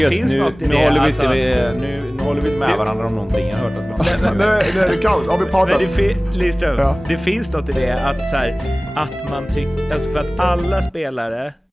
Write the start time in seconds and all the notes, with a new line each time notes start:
Already playing: F2 F3 G3 C4 D4 A#4
0.20 G3 C4 D4, closed hi-hat
0.42 A#1, kick, closed hi-hat
0.64 A1 A2 F#3 C4 E4, kick, cross-stick, closed hi-hat
0.87 closed hi-hat
1.09 F#4, closed hi-hat
1.31 F#3 C4 E4 G4, kick, closed hi-hat
1.52 A1 A2 F#3 C4 E4 A4, kick, cross-stick, closed hi-hat
1.74 A1, closed hi-hat
1.79 G4
1.97 F#4, closed hi-hat
2.19 A1 F#3 C4 E4, kick, cross-stick, closed hi-hat
2.23 A4
2.41 A1 A2, kick, closed hi-hat
2.46 A4
2.63 closed hi-hat
2.86 F#3 C4 E4, cross-stick, closed hi-hat
3.07 kick, closed hi-hat
3.29 A1 A2 F#3 C4 E4, kick, closed hi-hat
3.34 C5
3.51 A1 F#3 C4 E4, cross-stick, closed hi-hat
3.56 D5
3.74 closed hi-hat
3.96 A1 F3 B3 E4, kick, closed hi-hat
4.18 G1 G2, kick, cross-stick, closed hi-hat
4.41 closed hi-hat
4.63 F4, closed hi-hat
4.85 F3 B3 E4 A4, kick, closed hi-hat
5.07 D2 D3 F3 B3 E4, kick, cross-stick, closed hi-hat
5.29 D2 D5, closed hi-hat
5.52 closed hi-hat
5.73 G1 F3 B3 E4 B4, kick, cross-stick, closed hi-hat
5.95 G1 G2, kick, closed hi-hat
6.18 closed hi-hat
6.40 F3 B3 E4, cross-stick, closed hi-hat
6.61 kick, closed hi-hat
6.83 D2 D3 F3 B3 E4, kick, closed hi-hat
7.05 D2 F3 B3 E4, cross-stick, closed hi-hat
7.28 closed hi-hat
7.50 C2, kick, closed hi-hat
7.71 F1 F3 A3 E4 G4 C5, kick, cross-stick, closed hi-hat, shaker
7.75 C5
7.94 D5, closed hi-hat, shaker
8.16 E5, closed hi-hat
8.38 A3 E4 G4, kick, closed hi-hat, shaker
8.60 C2 C3 A3 G4 F5, kick, cross-stick, closed hi-hat, shaker
8.65 F5
8.82 C2, closed hi-hat, shaker
9.04 E5, closed hi-hat, shaker
9.12 E5
9.27 F1 A3 E4 G4, kick, cross-stick, closed hi-hat, shaker
9.31 C5
9.49 F1 F3 A4, kick, closed hi-hat, shaker
9.54 A4
9.71 closed hi-hat, shaker
9.75 A4
9.93 A3 E4 G4, cross-stick, closed hi-hat, shaker
10.15 kick, closed hi-hat, shaker
10.19 A#4
10.37 C2 C3 A3 E4 G4, kick, closed hi-hat, shaker
10.41 C5
10.59 C2 A3 G4, cross-stick, closed hi-hat, shaker
10.63 F5
10.81 closed hi-hat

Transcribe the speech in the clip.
gött. finns nu, något i nu, det. håller vi alltså, inte med, nu, nu håller vi inte med Det- varandra om någonting. Jag har hört att man... nu, nu är det kaos. Har vi pratat? Men det, fi- Lidström, Ja. det finns något i det att, så här, att man tycker, alltså för att alla spelare,